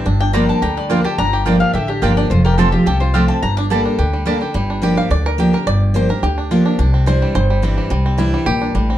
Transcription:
<<
  \new Staff \with { instrumentName = "Mandolin" } { \time 4/4 \key g \dorian \tempo 4 = 214 r8 g''8 bes''8 a''8 bes''8 d''8 f''8 a''8 | bes''4. f''8 e''8 g'8 bes'8 d''8 | c''8 bes'8 a'8 g'8 a'8 c''8 f''8 a''8 | bes''8 d'''8 r2. |
r1 | r1 | r1 | r1 | }
  \new Staff \with { instrumentName = "Mandolin" } { \time 4/4 \key g \dorian r4 <bes f' d'' g''>8 r4. <bes f' d'' g''>8 r8 | r4 <bes f' d'' g''>8 r4. <bes f' d'' g''>8 r8 | r4 <c' f' c'' a''>8 r4. <c' f' c'' a''>8 r8 | r4 <bes g' d'' a''>8 r4. <bes g' d'' a''>8 r8 |
r1 | r1 | r1 | r1 | }
  \new Staff \with { instrumentName = "Five-string banjo" } { \time 4/4 \key g \dorian << { r1 | r1 | r1 | r1 |
r4. f''8 d''8 bes'4 bes'8 | d''4 c''8 bes'8 g'4 f'8 r8 | r4 c''4 c''4 r4 | r4 e'4 g'4 r4 | } \\ { d'8 d'8 g8 d'8 g'8 g8 d'8 g'8 | d'8 g'8 d'8 d'8 g'8 d'8 g'8 d'8 | f'8 g'8 c'8 f'8 g'8 f'8 g'8 c'8 | d'8 d'8 g8 d'8 g'8 g8 d'8 g'8 |
g8 d'8 g'4. r8 g'4~ | g'8 r2 d'4 d'8 | d'8 c'4 g4 g8 c'8 g8 | g8 c'4 g4 d'8 g8 c'8 | } >> }
  \new Staff \with { instrumentName = "Steel-string acoustic guitar" } { \time 4/4 \key g \dorian << { r4 <f bes d' g'>4 r4 <f bes d' g'>8 <d' g'>8 | r4 <f bes d' g'>4 r4 <f bes d' g'>4 | r4 <f a c' f'>8 <c' f'>8 r4 <f a c' f'>4 | r4 <g bes d' a'>4 r4 <g bes d' a'>8 <d' a'>8 |
r4 <f bes d' g'>4 r4 <f bes d' g'>8 <d' g'>8 | r4 <f bes d' g'>8 <d' g'>8 r4 <f bes d' g'>4 | r4 <e g d' e'>4 r4 <e g d' e'>4 | r4 <e g d' e'>4 r2 | } \\ { g,2 d2 | g,2 d2 | f,2 r2 | g,2 d2 |
g,2 d2 | g,2 d2 | c2 g,2 | c2 bes,4 a,4 | } >> }
  \new Staff \with { instrumentName = "Upright bass" } { \clef bass \time 4/4 \key g \dorian g,,2 d,2 | g,,2 a,,4 g,,4 | f,,2 c,2 | g,,2 d,2 |
g,,2 d,2 | g,,2 d,2 | c,2 g,,2 | c,2 bes,,4 a,,4 | }
>>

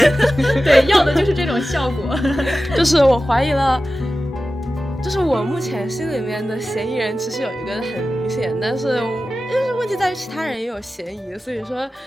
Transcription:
<<
  \new Staff \with { instrumentName = "Electric slide guitar" } { \time 4/4 \key b \mixolydian \tempo 4 = 91 b'2. r4 | r1 | fis'4. gis'8 a'4 b'8. b'16 | a'4. b'8 b'4. r8 | }
  \new Staff \with { instrumentName = "Clean electric guitar" } { \time 4/4 \key b \mixolydian cis8 fis'8 gis'8 fis'8 b8 fis'8 b8 fis'8 | cis8 fis'8 gis'8 fis'8 b8 gis'8 b8 gis'8 | <b, fis'>8 a8 e'16 fis'16 dis'8 fis'8 dis'8 fis'8 a8 | <b, fis'>8 a8 fis'8 dis'8 fis'8 dis'8 fis'8 a8 | }
  \new Staff \with { instrumentName = "Fingered electric bass" } { \clef bass \time 4/4 \key b \mixolydian cis,8 cis,8 cis,8 cis,8. r16 cis,8 cis,8 cis,8 | cis,8 cis,8 cis,8 cis,8 cis,8 cis,8 cis,8 cis,8 | r1 | r1 | }
>>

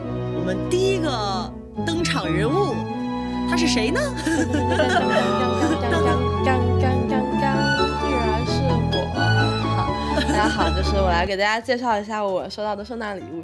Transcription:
<<
  \new Staff \with { instrumentName = "Violin section" } { \time 6/8 \key e \major \tempo 4. = 86 dis''2~ dis''8 r8 | r8 gis''8 e'''8 dis'''8 cis'''8 a''8 | b''2~ b''8 r8 | r8 a''8 fis'''8 e'''8 dis'''4 |
cis'''2~ cis'''8 r8 | \key a \major r8 a''8 fis'''8 e'''8 d'''4 | r8 b''8 gis'''8 fis'''8 e'''8 cis'''8 | b''8 a''8 fis'''8 e'''8 d'''8 a''8 | }
  \new Staff \with { instrumentName = "Violin section" } { \time 6/8 \key e \major <fis' b'>2~ <fis' b'>8 r8 | r4. gis''4.~ | gis''4. fis''8 e''8 a''8~ | a''2. |
gis''8 eis''8 gis''8 a''8 fis''8 gis''8 | \key a \major a''2. | gis''2.~ | gis''2. | }
  \new Staff \with { instrumentName = "Viola section" } { \time 6/8 \key e \major <fis dis'>4. fis8. gis16 a8 | r8 gis8 e'8 dis'8 cis'8 a8 | b2~ b8 r8 | <a fis'>2. |
<gis gis'>4. <a fis'>4. | \key a \major <a e'>8 <a e'>8 <a e'>8 <a fis'>8 <a fis'>8 <a fis'>8 | <gis e'>8 <gis e'>8 <gis e'>8 <cis' e'>8 <cis' e'>8 <cis' e'>8 | <d' fis'>8 <d' fis'>8 <d' fis'>8 <d' fis'>8 <d' fis'>8 <d' fis'>8 | }
  \new Staff \with { instrumentName = "Cello section" } { \clef bass \time 6/8 \key e \major b,2~ b,8 r8 | r8 gis,8 e8 dis8 cis8 a,8 | b,2~ b,8 r8 | fis,2. |
eis,4. fis,4. | \key a \major cis,4. d,4. | e,4. a,4. | d,4. d,4. | }
  \new Staff \with { instrumentName = "Double bass section" } { \clef bass \time 6/8 \key e \major b,,2~ b,,8 r8 | r8 gis,,8 e,8 dis,8 cis,8 a,,8 | b,,2~ b,,8 r8 | fis,,2. |
eis,,4. fis,,4. | \key a \major cis,4. d,4. | e,,4. a,,4. | d,4. d,4. | }
>>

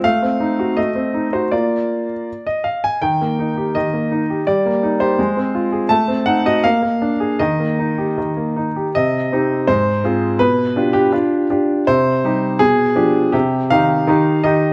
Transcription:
\new Staff \with { instrumentName = "Grand piano" } { \time 2/4 \key ees \major \tempo 4 = 82 << { f''4 ees''8. c''16 | d''4~ d''16 ees''16 f''16 aes''16 | g''4 ees''4 | d''8. c''4~ c''16 |
a''8 fis''16 ees''16 f''4 | ees''4. r8 | \key c \minor ees''4 c''4 | b'8. g'4~ g'16 |
c''4 aes'4 | g'8 f''4 ees''8 | } \\ { a16 c'16 ees'16 fis'16 a16 c'16 ees'16 fis'16 | <bes f'>4 r4 | ees16 bes16 ees'16 g'16 ees16 bes16 ees'16 g'16 | g16 bes16 ees'16 g'16 aes16 c'16 f'16 aes'16 |
a16 c'16 ees'16 fis'16 bes16 bes16 d'16 aes'16 | ees16 bes16 ees'16 g'16 ees16 bes16 ees'16 g'16 | c8 <c' ees' g'>8 aes,8 <c' f' aes'>8 | b,8 <d' f' g'>8 <d' f' g'>8 <d' f' g'>8 |
c8 <g ees' g'>8 b,8 <f d' g'>8 | c8 <ees ees' g'>8 <ees ees' g'>8 <ees ees' g'>8 | } >> }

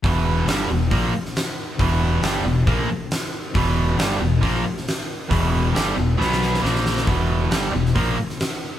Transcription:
<<
  \new Staff \with { instrumentName = "Distorted electric guitar" } { \clef bass \time 4/4 \key e \minor \tempo 4 = 136 <e, b, e>4 <g, d g>8 <e, b,>8 <ais, f ais>8 r4. | <e, b, e>4 <g, d g>8 <e, b,>8 <ais, f ais>8 r4. | <e, b, e>4 <g, d g>8 <e, b,>8 <ais, f ais>8 r4. | <e, b, e>4 <g, d g>8 <e, b,>8 <b, fis b>4 <ais, eis ais>4 |
<e, b, e>4 <g, d g>8 <e, b,>8 <ais, f ais>8 r4. | }
  \new Staff \with { instrumentName = "Distorted electric guitar" } { \clef bass \time 4/4 \key e \minor <e, b, e>4 <g, d g>8 <e, b,>8 <ais, f ais>8 r4. | <e, b, e>4 <g, d g>8 <e, b,>8 <ais, f ais>8 r4. | <e, b, e>4 <g, d g>8 <e, b,>8 <ais, f ais>8 r4. | <e, b, e>4 <g, d g>8 <e, b,>8 <b, fis b>4 <ais, eis ais>4 |
<e, b, e>4 <g, d g>8 <e, b,>8 <ais, f ais>8 r4. | }
  \new Staff \with { instrumentName = "Fingered electric bass" } { \clef bass \time 4/4 \key e \minor e,,4 g,,8 e,,8 ais,,8 r4. | e,,4 g,,8 e,,8 ais,,8 r4. | e,,4 g,,8 e,,8 ais,,8 r4. | e,,4 g,,8 e,,8 b,,4 ais,,4 |
e,,4 g,,8 e,,8 ais,,8 r4. | }
  \new DrumStaff \with { instrumentName = "Drums" } \drummode { \time 4/4 <hho bd>4 <hho sn>4 <hho bd>8. sn16 <hho sn>4 | <hho bd>4 <hho sn>4 <hho bd>4 <hho sn>4 | <hho bd>4 <hho sn>4 <hho bd>8. sn16 <hho sn>4 | <hho bd>4 <hho sn>4 sn16 sn16 sn16 sn16 sn16 sn16 sn16 sn16 |
<hho bd>4 <hho sn>8. sn16 <hho bd>8. sn16 <hho sn>4 | }
>>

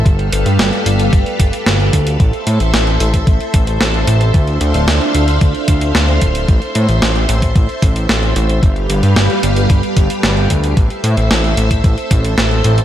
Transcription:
<<
  \new Staff \with { instrumentName = "String machine" } { \time 4/4 \key a \minor \tempo 4 = 112 << { <g g' b' f''>1 | <c'' e''>1 | <d' e'' f''>1 | e''1 |
<g g' b' f''>1 | <c'' e''>1 | } \\ { a'1~ | a'1~ | a'1~ | a'1~ |
a'1 | a'1 | } >> }
  \new Staff \with { instrumentName = "Analog synth bass" } { \clef bass \time 4/4 \key a \minor g,,8 g,,16 g,16 g,,16 r16 g,,8 g,,16 r16 g,,16 r16 g,,8 d,8 | a,,16 r16 a,16 a,,16 a,,8 a,,8 a,,16 r16 a,,8 a,,8 a,,8 | d,8 d,16 d,,16 d,16 r16 d,8 d,16 r16 d,8 d,8 d,,8 | a,,16 r16 a,16 a,,16 a,,8 a,,8 a,,16 r16 a,,8 a,,8 a,,8 |
g,,8 g,,16 g,16 g,,16 r16 g,,8 g,,16 r16 g,,16 r16 g,,8 d,8 | a,,16 r16 a,16 a,,16 a,,8 a,,8 a,,16 r16 a,,8 a,,8 a,,8 | }
  \new DrumStaff \with { instrumentName = "Drums" } \drummode { \time 4/4 <hh bd>16 hh16 hh16 hh16 <hh sn>16 hh16 hh16 hh16 <hh bd>16 hh16 <hh bd>16 hh16 <hh sn>16 hh16 <hh bd>16 hh16 | <hh bd>16 hh16 hh16 hh16 <hh sn>16 hh16 hh16 <hh bd>16 <hh bd>16 hh16 <hh bd>16 hh16 <hh sn>16 hh16 hh16 hh16 | <hh bd>16 hh16 hh16 hh16 <hh sn>16 hh16 hh16 hh16 <hh bd>16 hh16 <hh bd>16 hh16 <hh sn>16 hh16 <hh bd>16 hh16 | <hh bd>16 hh16 hh16 hh16 <hh sn>16 hh16 hh16 <hh bd>16 <hh bd>16 hh16 <hh bd>16 hh16 <hh sn>16 hh16 hh16 hh16 |
<hh bd>16 hh16 hh16 hh16 <hh sn>16 hh16 hh16 hh16 <hh bd>16 hh16 <hh bd>16 hh16 <hh sn>16 hh16 <hh bd>16 hh16 | <hh bd>16 hh16 hh16 hh16 <hh sn>16 hh16 hh16 <hh bd>16 <hh bd>16 hh16 <hh bd>16 hh16 <hh sn>16 hh16 hh16 hh16 | }
>>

